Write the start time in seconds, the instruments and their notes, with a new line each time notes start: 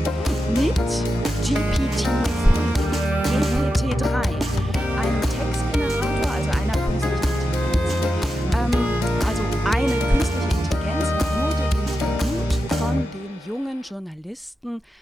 Already playing: fingered electric bass D#2, tonewheel organ F3 G#3 C4 D#4 G#4
0.05 upright piano G3 C4 D#4 F4 C5, ride, tambourine
0.12 upright piano G#3
0.26 fingered electric bass C2, upright piano G4 D#5, kick, snare, clap, ride, tambourine
0.55 fingered electric bass B1, upright piano D#4 C5, snare, ride, tambourine
0.75 fingered electric bass A#1, upright piano A#2 G#3 A#3 D4 F4 A#4, tonewheel organ F3 G#3 A#3 D4 G#4, kick, ride, tambourine
1.05 ride, tambourine
1.25 fingered electric bass G#1, snare, clap, ride, tambourine
1.56 saxophone section D3 F3 G#3, ride, tambourine
1.76 fingered electric bass C2, kick, ride, tambourine
1.91 snare
2.04 upright piano G#3 A#3 D4 F4 A#4, saxophone section C4, ride, tambourine
2.25 fingered electric bass F2, saxophone section D3 F3 A#3, kick, snare, clap, ride, tambourine
2.54 fingered electric bass E2, ride, tambourine
2.75 fingered electric bass D#2, saxophone section A#2 D3 G3, upright piano D3 G3 A#3 D4 G4 A#4, tonewheel organ G3 A#3 G4 D5, kick, snare, tambourine
2.92 snare
3.05 tambourine
3.25 fingered electric bass D2, snare, clap, tambourine
3.42 snare
3.55 tambourine
3.75 fingered electric bass C2, kick, mid tom, tambourine
3.91 mid tom
4.03 upright piano G3 A#3 D4 D#4 A#4, tambourine
4.24 fingered electric bass A#1, kick, clap, floor tom, tambourine
4.41 snare
4.54 floor tom, tambourine
4.74 fingered electric bass C2, upright piano C3 G3 A#3 C4 D#4 A#4, tonewheel organ D#3 G3 A#3 C4 G4, saxophone section A#3 D#4 G4, kick, ride, tambourine
5.03 upright piano G3 A#3 C4 D4 G4, saxophone section G#4, ride, tambourine
5.10 upright piano D#4
5.23 fingered electric bass A#1, saxophone section G4, kick, snare, clap, ride, tambourine
5.53 saxophone section G4, ride, tambourine
5.74 fingered electric bass G1, saxophone section D#4 G4 A#4, kick, ride, tambourine
5.89 snare
6.02 upright piano G3 A#3 C4 D4 A#4, saxophone section A#3 D#4 G4, ride, tambourine
6.10 upright piano D#4
6.24 fingered electric bass D2, kick, snare, clap, ride, tambourine
6.53 fingered electric bass C#2, kick, snare, ride, tambourine
6.73 fingered electric bass C2, upright piano C3 G#3 C4 D#4 F4 C5, tonewheel organ D#3 F3 G#3 F4, saxophone section G#3 F4, kick, ride, tambourine
7.02 upright piano G#3 C4 D#4 F4 F#4, saxophone section G#4, ride, tambourine
7.11 upright piano G4
7.23 fingered electric bass C2, saxophone section G#4, kick, snare, clap, ride, tambourine
7.53 saxophone section D#4 G#4 C5, ride, tambourine
7.73 fingered electric bass F2, kick, ride, tambourine
7.88 snare
8.02 upright piano G#3 C4 D#4 F4 C5, ride, tambourine
8.23 fingered electric bass C2, kick, snare, clap, ride, tambourine
8.52 fingered electric bass B1, kick, ride, tambourine
8.72 fingered electric bass A#1, upright piano A#2 G#3 A#3 D4 F4 A#4, tonewheel organ D3 F3 G#3 A#3 F4, saxophone section D4 F4 G#4, kick, ride, tambourine
9.01 upright piano G#3 A#3 D4 F4 A#4, saxophone section A#4, ride, tambourine
9.22 fingered electric bass G#1, saxophone section G#4, kick, snare, clap, ride, tambourine
9.52 saxophone section G#4, ride, tambourine
9.72 fingered electric bass C2, saxophone section D4 F4 A#4, kick, ride, tambourine
9.87 snare
10.00 upright piano G#3 A#3 D4 F4 A#4, ride, tambourine
10.21 fingered electric bass F2, kick, snare, clap, ride, tambourine
10.50 fingered electric bass E2, kick, snare, ride, tambourine
10.71 fingered electric bass D#2, upright piano D#3 G3 A#3 D4 D#4 A#4, tonewheel organ G3 A#3 G4, saxophone section G4 A#4 D#5, kick, ride, tambourine
10.99 upright piano G3 A#3 D#4 A#4, ride, tambourine
11.21 fingered electric bass D2, kick, snare, clap, ride, tambourine
11.51 ride, tambourine
11.71 fingered electric bass C2, kick, ride, tambourine
11.86 snare
11.99 upright piano F3 A#3 D4 D#4 A#4, ride, tambourine
12.06 upright piano G3
12.20 fingered electric bass A#1, kick, snare, clap, ride, tambourine
12.50 kick, snare, ride, tambourine
12.70 upright piano D#2 G3 D4 D#4 A#4, fingered electric bass D#2, tonewheel organ D#3 A#3 D4 G4, snare, clap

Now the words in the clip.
hm. mit GPT-3. GPT-3, einem Textgenerator, also einer künstlichen Intelligenz. Mhm. Ähm, also eine künstliche Intelligenz wurde interviewt von dem jungen Journalisten